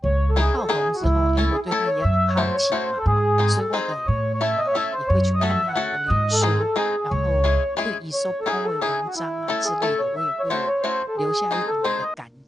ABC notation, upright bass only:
X:1
M:3/4
L:1/8
Q:"Swing" 1/4=178
K:C#m
V:1 name="Upright bass" clef=bass
C,,4 z2 | C,,4 z2 | F,,4 z2 | G,,4 z2 |
A,,4 z2 | F,,4 z2 | G,,4 z2 | C,,4 z2 |
z6 | z6 | z6 | z6 |]